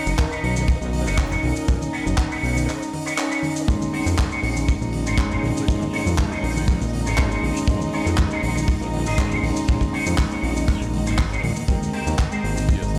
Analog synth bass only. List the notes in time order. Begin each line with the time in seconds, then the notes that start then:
0.06 F#1
0.43 B1
0.81 B1
1.06 F#1
1.43 B1
1.68 B1
2.06 F#1
2.43 B1
3.68 A#1
4.06 F2
4.43 A#1
4.81 A#1
5.07 G#1
5.43 A#1
5.68 A#1
6.06 F2
6.43 A#1
6.81 A#1
7.06 G#1
7.43 A#1
7.68 A#1
8.06 F2
8.43 A#1
8.81 A#1
9.05 G#1
9.43 A#1
9.69 A#1
10.06 F2
10.43 A#1
10.81 A#1
11.06 G#1
11.43 A#1
11.68 G#1
12.07 D#2
12.44 G#1
12.82 G#1